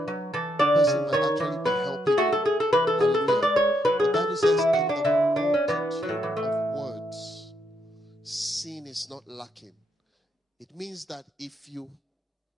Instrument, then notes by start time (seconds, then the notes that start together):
lute
Already playing: B4
0.08 F#3
0.34 E3 A4
0.59 D3 D5
0.87 C#3
1.13 D#3 C#5
1.40 E3
1.65 F#3 B4
2.07 G#4
2.17 A3 F#4
2.32 A4
2.45 G#4
2.60 A4
2.73 E3 B4
2.87 A4
3.01 G#4
3.14 A4
3.28 G#3 B4
3.43 D5
3.56 C#5
3.85 F#3 B4
4.00 G#4
4.14 A4
4.43 E3 G#4
4.58 E4
4.73 F#4
4.89 D4
5.05 D3 E4
5.36 D4
5.54 C#4
5.68 E3 B3
6.03 F#3
6.09 A2
6.23 E3
6.37 A3